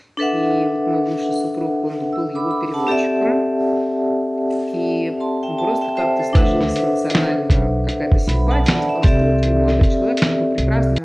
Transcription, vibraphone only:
0.17 1.41 D4 medium
0.17 1.42 A4 medium
0.17 1.42 B4 medium
0.17 1.43 E5 medium
0.23 1.43 F#5 medium
2.13 2.34 E6 medium
2.35 2.50 B5 medium
2.35 2.50 D6 medium
2.51 2.72 B5 medium
2.74 3.10 F#5 soft
2.74 3.10 A5 medium
2.87 4.12 C4 medium
2.87 4.13 G4 medium
2.87 4.13 A4 medium
2.87 4.14 D5 medium
2.92 4.15 E5 medium
5.20 5.42 A5 soft
5.20 5.42 C6 soft
5.43 5.58 E5 medium
5.43 5.57 G5 medium
5.58 5.80 A5 medium
5.81 5.96 E5 medium
5.81 5.96 G5 medium
5.97 6.18 C5 medium
5.97 6.18 E5 medium
6.19 6.33 A4 soft
6.19 6.56 C5 medium
6.33 7.56 D4 medium
6.33 7.57 A4 medium
6.33 7.58 B4 medium
6.33 7.58 E5 medium
6.38 7.59 F#5 medium
8.28 8.49 B5 medium
8.51 8.65 F#5 medium
8.51 8.65 A5 medium
8.66 8.88 D5 medium
8.66 8.88 F#5 medium
8.89 9.06 E5 medium
9.02 10.28 C4 medium
9.02 10.28 G4 medium
9.02 10.29 A4 medium
9.02 10.29 D5 medium
9.07 10.30 E5 medium

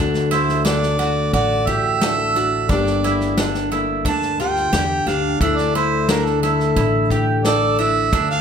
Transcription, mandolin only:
0.00 0.30 D4 medium
0.31 0.64 E4 medium
0.65 0.99 D4 medium
0.99 1.33 F#4 medium
1.34 1.67 F#4 medium
1.67 2.01 G4 medium
2.01 2.35 A4 medium
2.36 2.68 D4 medium
2.69 3.03 D4 medium
3.04 3.37 E4 medium
3.38 3.71 D4 medium
3.72 4.05 E4 medium
4.06 4.39 D4 medium
4.40 4.72 F4 medium
4.73 5.06 G4 medium
5.07 5.40 D4 medium
5.41 5.75 D4 medium
5.75 6.08 E4 medium
6.09 6.42 D4 medium
6.43 6.75 E4 medium
6.77 7.10 E4 medium
7.11 7.45 G4 medium
7.46 7.79 A4 medium
7.79 8.12 D4 medium
8.13 8.40 D4 medium

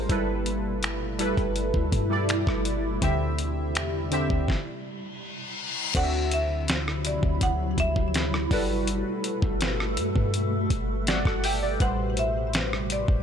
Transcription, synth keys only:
0.00 0.11 G#3 loud
0.00 0.11 F4 medium
0.00 0.11 A#4 medium
0.00 0.12 C5 loud
0.09 1.01 G3 medium
0.09 1.02 E4 medium
0.09 1.02 A4 medium
0.09 1.02 B4 loud
1.19 1.95 G3 loud
1.19 1.96 E4 medium
1.19 1.96 A4 medium
1.19 1.97 B4 loud
2.10 2.87 G3 medium
2.10 2.87 E4 medium
2.10 2.88 A4 medium
2.10 2.88 D5 loud
3.02 3.94 D3 medium
3.02 3.94 C4 medium
3.02 3.94 G4 medium
3.02 3.95 E5 loud
4.11 4.48 D3 loud
4.11 4.49 C4 medium
4.11 4.49 G4 medium
4.11 4.49 E5 loud
5.94 7.17 D3 medium
5.94 7.17 C4 medium
5.94 7.18 F#4 medium
5.94 6.02 D5 medium
6.03 7.21 E5 medium
8.50 9.73 G3 medium
8.50 9.73 F#4 medium
8.50 9.74 A4 medium
8.50 9.74 B4 medium
11.08 11.25 F#4 medium
11.08 11.25 D5 medium
11.08 11.25 F#5 medium
11.26 11.43 A4 medium
11.26 11.43 F#5 medium
11.44 11.62 G4 medium
11.44 11.61 E5 medium
11.44 11.78 G5 medium
11.63 11.97 F#4 medium
11.63 11.97 D5 medium
11.80 13.02 A2 medium
11.80 13.03 G3 medium
11.80 13.03 B4 medium
11.80 13.04 C5 medium

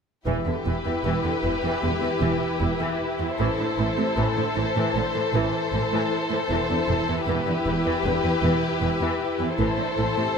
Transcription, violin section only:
0.27 3.35 G4 soft
0.27 3.35 B4 soft
3.39 7.23 A4 soft
3.39 7.23 C5 soft
7.27 9.59 G4 soft
7.27 9.59 B4 soft
9.58 10.37 A4 soft
9.58 10.37 C5 soft

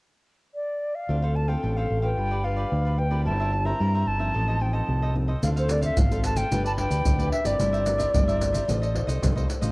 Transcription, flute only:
0.54 0.96 D5 medium
0.94 1.36 F5 medium
1.35 1.49 A5 medium
1.48 1.78 G5 medium
1.76 2.01 F5 medium
2.02 2.45 G5 medium
2.43 2.99 F5 medium
2.98 3.24 G5 medium
3.25 3.66 A5 medium
3.65 4.08 A#5 medium
4.07 4.63 A5 medium
4.61 4.75 G5 medium
4.73 5.15 A5 medium
5.43 5.49 F5 medium
5.58 5.72 C5 medium
5.71 5.83 D5 medium
5.84 5.99 E5 medium
5.98 6.24 F5 medium
6.24 6.38 A5 medium
6.36 6.64 G5 medium
6.66 6.72 A5 medium
6.78 7.29 G5 medium
7.31 7.47 E5 medium
7.46 9.09 D5 medium

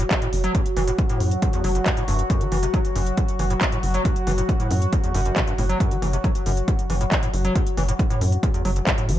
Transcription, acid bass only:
0.00 0.04 A2 medium
0.11 0.17 F#3 medium
0.22 0.28 A2 medium
0.44 0.53 F#3 loud
0.55 0.61 E2 medium
0.77 0.83 E3 medium
0.88 0.91 A2 medium
1.10 1.33 A2 medium
1.32 1.35 F#2 medium
1.43 1.49 E2 medium
1.54 1.62 E2 medium
1.64 1.70 F#3 medium
1.75 1.79 F#1 medium
1.86 1.92 F#2 medium
1.97 2.03 A2 medium
2.08 2.21 G2 medium
2.19 2.23 F#2 medium
2.30 2.43 F#2 medium
2.41 2.47 F#3 medium
2.52 2.58 E3 medium
2.63 2.67 C3 medium
2.74 2.80 F#3 medium
2.96 3.02 F#2 medium
3.40 3.46 E3 medium
3.51 3.54 A2 medium
3.62 3.68 F#3 medium
3.72 3.78 A2 medium
3.94 4.03 F#3 loud
4.05 4.11 E2 medium
4.27 4.33 E3 medium
4.38 4.42 A2 medium
4.60 4.83 A2 medium
4.82 4.85 F#2 medium
4.93 4.99 E2 medium
5.04 5.13 E2 medium
5.15 5.21 F#2 loud
5.26 5.32 F#2 medium
5.36 5.43 B2 loud
5.47 5.54 G2 medium
5.58 5.64 A2 medium
5.69 5.78 F#3 loud
5.80 5.93 F#2 medium
5.91 5.97 F#3 medium
6.02 6.08 E3 medium
6.13 6.17 C3 medium
6.24 6.30 F#3 medium
6.46 6.52 F#2 medium
6.90 6.96 E3 medium
7.01 7.04 A2 medium
7.12 7.18 F#3 medium
7.23 7.29 A2 medium
7.45 7.54 F#3 loud
7.55 7.62 E2 medium
7.77 7.83 E3 medium
7.88 7.92 A2 medium
8.10 8.34 A2 medium
8.32 8.36 F#2 medium
8.43 8.49 E2 medium
8.54 8.63 E2 medium
8.65 8.71 F#3 medium
8.76 8.80 F#1 medium
8.87 8.93 F#2 medium
8.98 9.10 A2 medium
9.09 9.19 F#3 medium

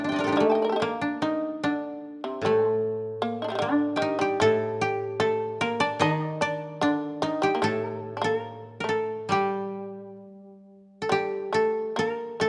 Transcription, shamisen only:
0.00 0.36 C3 soft
0.37 0.76 A3 medium
0.50 0.62 G5 soft
0.50 0.63 A5 soft
0.55 0.64 D#5 soft
0.62 0.72 A#4 soft
0.62 0.69 D5 soft
0.69 0.79 G4 soft
0.69 0.81 A4 soft
0.76 0.92 D4 soft
0.76 0.82 D#4 soft
0.82 1.19 A#3 medium
1.22 1.60 D#3 medium
1.64 2.20 D3 soft
2.24 2.42 C3 soft
2.45 2.67 G3 medium
2.67 3.19 A3 medium
3.22 3.42 A#3 medium
3.42 3.48 D4 soft
3.42 3.50 D#4 soft
3.48 3.66 G3 soft
3.48 3.55 A3 soft
3.48 3.51 A#3 soft
3.55 3.97 D3 medium
3.55 3.58 D#3 soft
3.97 4.18 D#3 medium
4.19 4.39 G3 medium
4.40 5.17 A3 medium
5.20 5.58 A3 medium
5.61 5.80 A#3 medium
5.80 6.00 D4 medium
6.02 6.39 D#4 medium
6.41 6.79 D4 medium
6.81 7.20 D3 medium
7.22 7.41 D#3 medium
7.42 7.54 G3 medium
7.55 7.62 A#3 medium
7.62 8.13 A3 medium
8.17 8.24 D4 soft
8.22 8.82 A#3 medium
8.84 9.26 A3 soft
9.31 10.16 G3 soft
11.09 11.50 G3 medium
11.53 11.93 A3 medium
11.96 12.36 A#3 medium
12.40 12.49 A3 medium

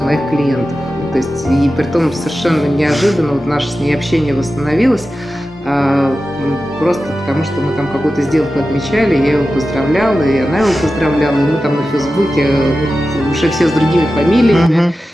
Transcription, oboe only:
5.78 7.05 D5 soft
7.04 7.66 B4 soft
7.67 8.31 B4 soft
8.29 8.87 A#4 soft
8.88 9.20 A#4 soft
9.18 9.49 C5 soft
9.50 10.15 C5 soft
10.14 10.74 D#5 soft
10.74 11.37 C#5 soft
11.35 11.67 B4 medium
11.65 12.33 A4 medium
12.59 13.22 F#4 medium
13.20 13.80 G4 medium
13.78 14.42 A4 medium
14.40 14.66 A#4 medium

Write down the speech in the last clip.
моих клиентов. И, то есть, и при том совершенно неожиданно вот наше с ней общение восстановилось. А, просто потому, что мы там какую-то сделку отмечали, я его поздравляла, и она его поздравляла, и мы там на Фейсбуке вот, уже все с другими фамилиями